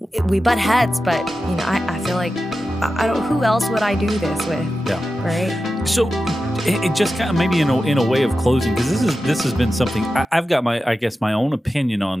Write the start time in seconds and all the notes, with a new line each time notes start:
0.18 E2 E3 G3 B3 D4 G4
0.49 E4 G4
0.64 B3 D4 E4 G4
0.81 B2
1.11 E4 G4
1.27 B3 D4 E4 G4, cross-stick
1.43 E2
1.59 cross-stick
1.73 B3 D4 E4 G4
2.05 B2, cross-stick
2.36 E4 G4
2.51 B3 D4 E4 G4, cross-stick
2.68 E2
2.98 E4 A4
3.14 B3 D4 E4 G4
3.30 B2
3.61 E4 G4
3.76 B3 D4 E4 G4, cross-stick
3.93 E2
4.08 cross-stick
4.23 B3 D4 E4 G4
4.40 cross-stick
4.55 B2
4.86 E4 G4, cross-stick
5.02 B3 D4 E4 G4
5.18 A2 G3 A3 C4
5.48 E4 G4
5.64 A3 C4 E4 G4
5.80 E2
6.11 E4 G4
6.27 A3 C4 E4 G4, cross-stick
6.43 A2
6.59 cross-stick
6.73 A3 C4 E4 G4
7.05 E2, cross-stick
7.36 E4 G4
7.52 A3 C4 E4 G4, cross-stick
7.68 A2
7.98 E4 G4
8.14 A3 C4 E4 G4
8.30 E2
8.61 E4 G4
8.76 A3 C4 E4 G4, cross-stick
8.93 A2
9.09 cross-stick
9.23 A3 C4 E4 G4
9.40 cross-stick
9.55 E2
9.86 E4 G4, cross-stick
10.01 A3 C4 E4 G4
10.18 E2 G3 B3 D4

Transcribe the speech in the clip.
we butt heads but you know i, I feel like I don't. Who else would I do this with? Yeah. Right. So it, it just kind of maybe in a in a way of closing because this is this has been something I, I've got my I guess my own opinion on